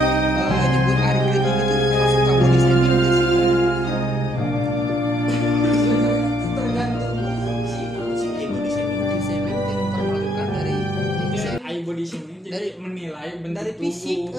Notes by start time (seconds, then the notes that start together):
Already playing: C2 G2 C3 G3 C4 D#4 G4 C5 D#5 G5 C6 D#6
0.01 C4 G4 C5
0.25 C4
0.48 C2 C3 C4 C5 G#5 C6
0.73 G#3
0.96 G#3 D#4 G#4 C5 D#5 D#6
1.19 G4 G5 G#5 G6
1.42 G#3 G#4 C5 F5 G#5 C6 G#6
1.68 G#4
1.92 G#3 G#4 C5 D#5
2.17 G#3
2.37 C2 C3 F4 D5 F5 F6
2.65 C4
2.89 G#3 G#4 C5
3.13 G#5
3.37 G#3 G#4 C5 G#5 C6
3.62 G#4
3.86 G#3 D#4 G#4 C5 D#5 D#6
4.12 G#3
4.36 A#1 A#2 D4 D5 F5 D6
4.62 A#3
4.88 A#3 F4 D5
5.13 F5
5.39 A#3 F4 D5 D6
5.65 A#4
5.91 A#3 F4 D5
6.16 A#3
6.43 F2 F3
6.68 A#3 D#4 D#5 D#6
6.92 A#3 F4 D5 F5 F6
7.18 G4 F5 G5 G6
7.43 A#3 F4 G#4 G#5 D6 G#6
7.47 G#4 D5 G#5
7.69 G4 A#4 G5 G6
7.73 G4 G5
7.96 A#3 F4 D5 F5 F6
8.00 D5
8.22 A#3 D#4 D#5 D#6
8.48 G1 G2 D4 D5 D6
8.75 B2
9.00 B3 G4 D5
9.25 G5
9.49 B3 G4 B4 D5 B5 D6 B6
9.74 B5
9.98 B3 G4 D5 G5 G6
10.22 D4 G#4 G#5 G#6
10.46 D2 D3 G4 D5 G5 G6
10.72 G3
10.96 B2 G4 C5 D5
11.20 G5
11.44 B1 B2 B3 F4 G4 B4 D5 F5 D6 F6